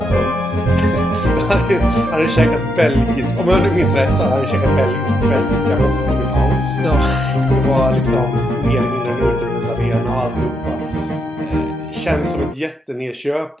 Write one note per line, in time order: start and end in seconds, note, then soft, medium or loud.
0.00 0.38 G#3 soft
0.00 0.94 C4 soft
0.00 0.66 C5 medium
0.00 0.10 D#5 medium
0.00 1.20 G#5 medium
0.00 0.13 D#6 medium
0.10 0.16 F1 medium
0.10 0.16 F2 medium
0.10 1.26 F3 medium
0.10 0.30 G#3 medium
0.10 0.16 G#3 medium
0.10 0.18 G#3 medium
0.10 0.30 C4 medium
0.10 0.30 C5 medium
0.10 0.47 D5 medium
0.10 0.48 D6 medium
0.39 1.26 G#3 medium
0.53 0.59 F2 medium
0.53 0.59 G#3 medium
0.53 0.61 G#3 medium
0.66 0.73 F1 medium
0.66 0.73 F2 medium
0.66 0.73 G#3 medium
0.66 0.93 C5 medium
0.66 1.26 C5 medium
0.66 0.99 C6 medium
0.81 0.88 F2 medium
0.81 0.87 G#3 medium
0.81 0.89 G#3 medium
0.95 1.01 F1 medium
0.95 1.02 F2 soft
0.95 1.02 G#3 medium
0.95 1.26 C4 medium
0.95 1.03 C4 medium
0.95 1.08 D5 medium
0.95 1.27 D6 medium
1.10 1.16 F2 medium
1.10 1.16 G#3 medium
1.23 1.30 A#1 medium
1.23 2.35 A#2 medium
1.23 1.30 A#2 medium
1.23 1.43 G3 medium
1.23 1.31 G3 medium
1.23 1.30 A#3 medium
1.23 1.44 D#4 medium
1.23 1.45 A#4 medium
1.23 1.36 C5 medium
1.23 2.35 G5 medium
1.23 1.56 C6 medium
1.50 1.58 A#1 medium
1.50 1.58 A#2 medium
1.50 2.64 A#3 medium
1.50 1.59 A#3 soft
1.50 1.59 D#4 medium
1.50 1.81 A#4 medium
1.55 1.82 A#5 medium
1.67 1.72 A#2 medium
1.67 1.72 A#3 medium
1.67 1.73 A#3 soft
1.79 1.87 A#1 medium
1.79 1.87 A#2 medium
1.79 1.87 G3 medium
1.79 1.87 A#3 medium
1.79 2.39 D#4 medium
1.79 2.09 D5 medium
1.79 2.12 D6 medium
1.94 2.01 A#2 medium
1.94 2.00 A#3 soft
1.94 2.01 A#3 medium
2.07 2.39 G3 medium
2.07 2.39 C5 medium
2.07 2.39 C6 medium
2.23 2.29 A#2 medium
2.23 2.28 A#3 medium
2.23 2.29 A#3 soft
2.36 2.43 A#1 medium
2.36 3.53 A#2 medium
2.36 2.43 A#2 medium
2.36 2.57 F3 medium
2.36 2.42 A#3 medium
2.36 2.44 A#3 medium
2.36 2.57 D4 medium
2.36 2.94 A#4 medium
2.36 2.58 A#4 medium
2.36 3.51 F5 medium
2.36 2.94 A#5 medium
2.65 5.79 A#3 medium
2.79 2.86 A#2 medium
2.79 2.85 A#3 medium
2.79 2.86 A#3 medium
2.92 3.00 A#1 medium
2.92 3.00 A#2 medium
2.92 2.98 A#3 medium
2.92 3.00 A#3 medium
2.92 5.80 F4 medium
3.07 3.15 A#2 medium
3.07 3.13 A#3 medium
3.07 3.15 A#3 medium
3.22 3.28 A#1 medium
3.22 3.28 A#2 medium
3.22 3.53 F3 medium
3.22 3.29 A#3 medium
3.22 3.28 D4 medium
3.37 3.43 A#2 medium
3.37 3.42 A#3 medium
3.37 3.43 A#3 medium
3.50 3.57 G1 medium
3.50 4.62 G2 medium
3.50 3.57 G2 medium
3.50 3.56 G3 medium
3.50 3.70 G3 medium
3.50 3.57 A#3 medium
3.50 3.71 D4 medium
3.50 3.63 G4 medium
3.50 3.71 A#4 medium
3.50 8.02 G5 medium
3.50 3.77 G5 medium
3.78 3.85 G1 medium
3.78 3.86 G2 medium
3.78 4.92 D3 soft
3.78 3.86 A#3 medium
3.78 3.85 D4 soft
3.78 4.07 A#4 medium
3.78 4.06 A#5 medium
3.92 4.00 G2 medium
3.92 3.98 A#3 medium
3.92 3.99 A#3 medium
4.05 4.14 G1 medium
4.05 4.14 G2 medium
4.05 4.12 G3 medium
4.05 4.13 A#3 medium
4.05 4.50 D#5 loud
4.05 4.52 D#6 medium
4.19 4.28 G2 medium
4.19 4.25 A#3 medium
4.19 4.28 A#3 medium
4.35 5.48 G3 medium
4.49 4.57 G2 medium
4.49 4.55 A#3 medium
4.49 4.56 A#3 medium
4.49 4.65 D5 medium
4.49 4.64 D6 medium
4.63 4.70 G1 medium
4.63 5.79 G2 medium
4.63 4.70 G2 medium
4.63 4.69 G3 medium
4.63 4.85 G3 medium
4.63 4.71 A#3 medium
4.63 4.85 D4 medium
4.63 4.85 A#4 medium
4.63 5.20 C5 medium
4.63 5.20 C6 medium
4.93 5.80 D3 medium
5.05 5.13 G2 medium
5.05 5.11 A#3 medium
5.05 5.13 A#3 medium
5.21 5.27 G1 medium
5.21 5.27 G2 medium
5.21 5.26 G3 medium
5.21 5.27 A#3 loud
5.21 5.80 D4 medium
5.21 5.77 A#4 medium
5.21 5.76 A#5 medium
5.35 5.42 G2 medium
5.35 5.40 A#3 medium
5.35 5.41 A#3 medium
5.49 5.55 G1 medium
5.49 5.55 G2 medium
5.49 6.62 G3 medium
5.49 5.56 A#3 medium
5.49 5.55 D4 medium
5.64 5.70 G2 medium
5.64 5.70 A#3 medium
5.78 5.84 C2 medium
5.78 5.83 C3 medium
5.78 6.90 C3 medium
5.78 5.84 G3 medium
5.78 5.98 G3 medium
5.78 5.84 G3 medium
5.78 5.98 D#4 medium
5.78 5.98 C5 medium
5.78 6.10 C5 medium
5.78 6.05 C6 medium
6.06 6.12 C2 medium
6.06 6.12 C3 medium
6.06 6.13 G3 soft
6.06 7.19 C4 medium
6.06 6.14 D#4 medium
6.06 6.34 D#5 medium
6.06 6.14 D#6 medium
6.21 6.26 C3 soft
6.21 6.27 G3 soft
6.21 6.28 C4 medium
6.34 6.41 C2 medium
6.34 6.40 C3 medium
6.34 6.41 G3 medium
6.34 7.48 D#4 medium
6.34 6.80 G#5 medium
6.34 6.79 G#6 medium
6.49 6.55 C3 medium
6.49 6.56 G3 medium
6.49 6.54 C4 soft
6.63 7.77 G3 medium
6.77 6.82 C3 soft
6.77 6.83 G3 soft
6.77 6.84 C4 medium
6.77 6.91 G5 medium
6.77 6.92 G6 medium
6.91 6.97 C2 medium
6.91 8.08 C3 medium
6.91 6.97 C3 medium
6.91 6.97 G3 medium
6.91 7.11 G3 medium
6.91 6.97 G3 medium
6.91 7.11 D#4 medium
6.91 7.12 C5 medium
6.91 7.51 F5 medium
6.91 7.51 F6 medium
7.20 8.08 C4 soft
7.34 7.41 C3 medium
7.34 7.40 G3 medium
7.34 7.40 C4 soft
7.49 7.55 C2 medium
7.49 7.55 C3 medium
7.49 7.55 G3 medium
7.49 8.05 D#4 medium
7.49 8.07 D#5 medium
7.63 7.69 C3 medium
7.63 7.69 G3 soft
7.63 7.69 C4 medium
7.77 7.83 C2 soft
7.77 7.83 C3 soft
7.77 7.82 G3 medium
7.77 7.83 D#4 medium
7.91 7.98 C3 soft
7.91 7.97 G3 medium
7.91 7.98 C4 medium
8.06 8.11 A#1 medium
8.06 8.12 A#2 medium
8.06 9.19 A#2 medium
8.06 8.26 G#3 medium
8.06 8.12 A#3 medium
8.06 8.13 A#3 medium
8.06 8.18 F4 medium
8.06 8.26 F4 medium
8.06 8.26 A#4 medium
8.06 8.37 F5 medium
8.06 10.32 G#5 medium
8.33 8.41 A#1 soft
8.33 8.40 A#2 soft
8.33 9.47 F3 soft
8.33 8.40 A#3 soft
8.33 8.41 F4 soft
8.33 8.64 G#4 medium
8.33 8.66 G#5 medium
8.49 8.55 A#2 soft
8.49 8.55 A#3 soft
8.49 8.54 D4 soft
8.63 8.69 A#1 medium
8.63 8.69 A#2 medium
8.63 8.69 A#3 medium
8.63 9.76 F4 soft
8.63 9.05 D5 medium
8.63 9.05 D6 medium
8.78 8.83 A#2 soft
8.78 8.83 A#3 soft
8.78 8.83 D4 soft
8.92 10.06 A#3 soft
9.06 9.12 A#2 soft
9.06 9.12 A#3 soft
9.06 9.12 D4 soft
9.06 9.21 C5 medium
9.06 9.20 C6 medium
9.19 9.27 A#1 medium
9.19 10.37 A#2 soft
9.19 9.26 A#2 medium
9.19 9.41 G#3 medium
9.19 9.26 A#3 medium
9.19 9.27 A#3 medium
9.19 9.41 F4 medium
9.19 9.49 A#4 medium
9.19 9.40 A#4 medium
9.19 9.48 A#5 medium
9.48 10.37 F3 soft
9.48 9.76 G#4 medium
9.48 9.77 G#5 soft
9.63 9.68 A#2 soft
9.63 9.70 A#3 soft
9.63 9.70 D4 soft
9.76 9.83 A#1 medium
9.76 9.84 A#2 medium
9.76 9.84 A#3 medium
9.76 9.85 A#3 medium
9.76 10.06 G4 medium
9.76 9.85 G5 soft
9.93 9.98 A#2 soft
9.93 9.99 A#3 soft
9.93 10.00 D4 soft
10.05 10.12 A#1 soft
10.05 10.12 A#2 soft
10.05 10.63 A#3 soft
10.05 10.13 A#3 soft
10.05 10.36 F4 medium
10.05 10.14 F4 soft
10.05 10.35 F5 medium
10.21 10.27 A#2 soft
10.21 10.27 A#3 soft
10.21 10.28 D4 soft
10.34 10.41 D#2 soft
10.34 11.49 D#3 soft
10.34 10.41 D#3 soft
10.34 10.55 G3 soft
10.34 10.43 G3 medium
10.34 10.42 A#3 medium
10.34 12.37 D#4 medium
10.34 10.56 D#4 soft
10.34 10.55 A#4 soft
10.34 12.05 D#5 medium
10.34 12.46 G5 soft
10.64 10.70 D#2 soft
10.64 10.70 D#3 soft
10.64 11.79 A#3 soft
10.64 10.72 A#3 soft
10.64 10.72 D#4 soft
10.79 10.84 D#3 soft
10.79 10.85 A#3 soft
10.79 10.86 A#3 soft
10.92 10.98 D#2 soft
10.92 10.99 D#3 medium
10.92 11.00 G3 soft
10.92 11.00 A#3 soft
10.92 12.07 G4 soft
11.09 11.15 D#3 soft
11.09 11.14 A#3 soft
11.22 12.36 D#4 soft
11.37 11.43 D#3 soft
11.37 11.43 A#3 soft
11.37 11.44 A#3 soft
11.50 11.56 D#2 soft
11.50 12.55 D#3 soft
11.50 11.57 D#3 soft
11.50 11.57 G3 soft
11.50 11.71 G3 soft
11.50 11.57 A#3 soft
11.50 11.71 D#4 soft
11.50 11.70 A#4 soft
11.80 12.55 A#3 soft
11.94 12.01 D#3 soft
11.94 12.00 A#3 soft
12.08 12.14 D#2 soft
12.08 12.14 D#3 medium
12.08 12.55 F3 medium
12.08 12.14 G3 soft
12.08 12.15 A#3 soft
12.08 12.55 F4 soft
12.08 12.55 G4 soft
12.08 12.55 F5 soft
12.22 12.29 D#3 soft
12.22 12.28 A#3 soft
12.37 12.43 D#2 soft
12.37 12.43 D#3 soft
12.37 12.43 A#3 soft
12.37 12.55 D#4 soft
12.37 12.43 D#4 soft
12.51 12.55 A#3 soft